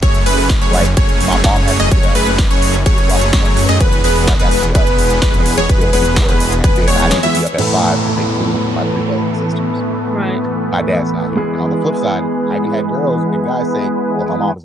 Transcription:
0.03 detuned saw bass F#1, supersaw synth F#3 A3 C#4 G#4 C#5, digital synth lead C#5, kick, closed hi-hat
0.14 closed hi-hat
0.26 detuned saw bass F#1, supersaw synth F#3 A3 C#4 G#4 B4, digital synth lead B4, open hi-hat
0.38 open hi-hat
0.49 kick, snare, closed hi-hat
0.62 detuned saw bass F#1, supersaw synth F#3 A3 C#4 G#4 C#5, digital synth lead C#5, closed hi-hat
0.73 open hi-hat
0.85 closed hi-hat
0.97 detuned saw bass F#1, supersaw synth F#3 A3 C#4 G#4 C#5, digital synth lead C#5, kick, closed hi-hat
1.09 closed hi-hat
1.20 open hi-hat
1.32 closed hi-hat
1.44 detuned saw bass F#1, supersaw synth F#3 A3 C#4 G#4 C#5, digital synth lead C#5, kick, snare, closed hi-hat
1.56 closed hi-hat
1.68 open hi-hat
1.80 detuned saw bass F#1, supersaw synth F#3 A3 C#4 G#4 D#5, digital synth lead D#5, closed hi-hat
1.91 detuned saw bass F#1, supersaw synth F#3 C#4 C#5, digital synth lead C#5, kick, closed hi-hat
2.03 closed hi-hat
2.15 detuned saw bass F#1, supersaw synth F#3 A3 C#4 G#4 B4, digital synth lead B4, open hi-hat
2.27 closed hi-hat
2.38 kick, snare, closed hi-hat
2.51 detuned saw bass F#1, supersaw synth F#3 A3 C#4 G#4 C#5, digital synth lead C#5, closed hi-hat
2.62 open hi-hat
2.74 closed hi-hat
2.86 detuned saw bass F#1, supersaw synth F#3 A3 C#4 G#4 C#5, digital synth lead C#5, kick, closed hi-hat
2.98 closed hi-hat
3.10 open hi-hat
3.21 closed hi-hat
3.33 detuned saw bass F#2, supersaw synth F#3 A3 C#4 G#4 C#5, digital synth lead C#5, kick, snare, closed hi-hat
3.45 closed hi-hat
3.57 open hi-hat
3.69 detuned saw bass F#2, supersaw synth F#3 A3 C#4 G#4 D#5, digital synth lead D#5, closed hi-hat
3.80 detuned saw bass E1, supersaw synth E3 G#3 B3 G#4 B4, digital synth lead B4, kick, closed hi-hat
3.92 closed hi-hat
4.04 detuned saw bass E1, supersaw synth E3 G#3 B3 G#4 B4, digital synth lead B4, open hi-hat
4.16 open hi-hat
4.27 kick, snare, closed hi-hat
4.39 detuned saw bass E1, supersaw synth E3 G#3 B3 G#4 B4, digital synth lead B4, closed hi-hat
4.51 open hi-hat
4.63 closed hi-hat
4.75 detuned saw bass E1, supersaw synth E3 G#3 B3 G#4 B4, digital synth lead B4, kick, closed hi-hat
4.87 closed hi-hat
4.99 open hi-hat
5.10 closed hi-hat
5.22 detuned saw bass E1, supersaw synth E3 G#3 B3 G#4 B4, digital synth lead B4, kick, snare, closed hi-hat
5.34 closed hi-hat
5.46 open hi-hat
5.58 detuned saw bass E1, supersaw synth E3 G#3 B3 G#4 C#5, digital synth lead C#5, closed hi-hat
5.69 detuned saw bass E1, supersaw synth E3 G#3 B3 G#4 B4, digital synth lead B4, kick, closed hi-hat
5.81 closed hi-hat
5.93 detuned saw bass E1, supersaw synth E3 G#3 B3 G#4 B4, digital synth lead B4, open hi-hat
6.05 closed hi-hat
6.16 kick, snare, closed hi-hat
6.29 detuned saw bass E1, supersaw synth E3 G#3 B3 G#4 B4, digital synth lead B4, closed hi-hat
6.40 open hi-hat
6.52 closed hi-hat
6.64 detuned saw bass E1, supersaw synth E3 G#3 B3 G#4 B4, digital synth lead B4, kick, closed hi-hat
6.76 closed hi-hat
6.88 detuned saw bass E1, supersaw synth E3 G#3 B3 G#4 C#5, digital synth lead C#5, open hi-hat
6.99 closed hi-hat
7.11 snare, closed hi-hat
7.23 supersaw synth E3 G#3 B3 G#4 E5, digital synth lead E5, closed hi-hat
7.35 open hi-hat
7.47 closed hi-hat
7.57 grand piano A2 A3 B3 E4 A4, supersaw synth E3 A3 B3 A4 B4, crash, downlifter
11.35 supersaw synth E3 G#3 B3 G#4 B4, grand piano G#3 B3 E4 G#4

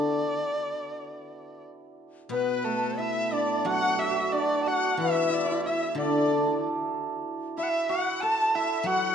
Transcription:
Already playing: guzheng D3 E3, hammered dulcimer B3 D4 E4 F#4 A4, erhu D5
2.29 guzheng B2, hammered dulcimer B3, erhu B4, dizi B4
2.64 hammered dulcimer A3, erhu A4
2.98 hammered dulcimer E4, erhu E5, dizi E5
3.32 hammered dulcimer D4, erhu D5, dizi D5
3.65 guzheng F#3, hammered dulcimer F#4, erhu F#5, dizi F#5
3.74 hammered dulcimer F#4
3.81 hammered dulcimer F#4
3.89 hammered dulcimer F#4
3.97 hammered dulcimer F#4, erhu E5
4.02 hammered dulcimer F#4, dizi E5
4.10 hammered dulcimer F#4
4.18 hammered dulcimer F#4
4.32 hammered dulcimer D4, erhu D5, dizi D5
4.62 dizi A5
4.66 hammered dulcimer F#4, erhu F#5, dizi F#5
4.97 guzheng E3, hammered dulcimer E4, dizi E5, erhu E5
5.08 hammered dulcimer E4
5.15 hammered dulcimer E4
5.22 hammered dulcimer E4
5.30 hammered dulcimer E4, erhu D5
5.37 hammered dulcimer E4
5.45 hammered dulcimer E4
5.51 hammered dulcimer E4
5.66 hammered dulcimer E4, erhu E5, dizi E5
5.95 guzheng D3, hammered dulcimer D4, erhu D5, dizi D5
6.05 hammered dulcimer D4
6.12 hammered dulcimer D4
6.19 hammered dulcimer D4
6.25 hammered dulcimer D4
6.32 hammered dulcimer D4
6.38 hammered dulcimer D4
6.46 hammered dulcimer D4
7.57 hammered dulcimer E4, dizi E5, erhu E5
7.63 dizi F#5
7.70 dizi E5
7.88 hammered dulcimer F#4, dizi F#5, erhu F#5
8.21 hammered dulcimer A4, dizi A5, erhu A5
8.55 hammered dulcimer E4, erhu E5, dizi E5
8.83 guzheng F#3, hammered dulcimer F#4, erhu F#5, dizi F#5

